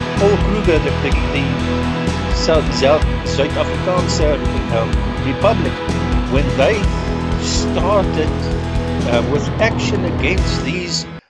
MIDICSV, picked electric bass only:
0, 0, Header, 1, 2, 480
1, 0, Start_track
1, 0, Tempo, 476569
1, 1129, Time_signature, 4, 2, 24, 8
1, 11271, End_track
2, 0, Start_track
2, 0, Title_t, "Picked electric bass"
2, 0, Program_c, 0, 34
2, 165, Note_on_c, 0, 28, 90
2, 469, Note_off_c, 0, 28, 0
2, 654, Note_on_c, 0, 28, 95
2, 804, Note_off_c, 0, 28, 0
2, 889, Note_on_c, 0, 28, 96
2, 1040, Note_off_c, 0, 28, 0
2, 1131, Note_on_c, 0, 28, 86
2, 1281, Note_off_c, 0, 28, 0
2, 1363, Note_on_c, 0, 28, 88
2, 1515, Note_off_c, 0, 28, 0
2, 1603, Note_on_c, 0, 28, 85
2, 1907, Note_off_c, 0, 28, 0
2, 2086, Note_on_c, 0, 28, 87
2, 2388, Note_off_c, 0, 28, 0
2, 2564, Note_on_c, 0, 28, 87
2, 2716, Note_off_c, 0, 28, 0
2, 2801, Note_on_c, 0, 28, 96
2, 2954, Note_off_c, 0, 28, 0
2, 3042, Note_on_c, 0, 28, 92
2, 3195, Note_off_c, 0, 28, 0
2, 3285, Note_on_c, 0, 28, 84
2, 3436, Note_off_c, 0, 28, 0
2, 3527, Note_on_c, 0, 28, 90
2, 3829, Note_off_c, 0, 28, 0
2, 4007, Note_on_c, 0, 28, 89
2, 4309, Note_off_c, 0, 28, 0
2, 4485, Note_on_c, 0, 28, 89
2, 4636, Note_off_c, 0, 28, 0
2, 4732, Note_on_c, 0, 28, 91
2, 4881, Note_off_c, 0, 28, 0
2, 4968, Note_on_c, 0, 28, 90
2, 5118, Note_off_c, 0, 28, 0
2, 5210, Note_on_c, 0, 28, 87
2, 5360, Note_off_c, 0, 28, 0
2, 5448, Note_on_c, 0, 28, 83
2, 5750, Note_off_c, 0, 28, 0
2, 5918, Note_on_c, 0, 28, 83
2, 6223, Note_off_c, 0, 28, 0
2, 6405, Note_on_c, 0, 28, 92
2, 6556, Note_off_c, 0, 28, 0
2, 6645, Note_on_c, 0, 28, 82
2, 6797, Note_off_c, 0, 28, 0
2, 6889, Note_on_c, 0, 28, 90
2, 10348, Note_off_c, 0, 28, 0
2, 10453, Note_on_c, 0, 28, 82
2, 10651, Note_off_c, 0, 28, 0
2, 11271, End_track
0, 0, End_of_file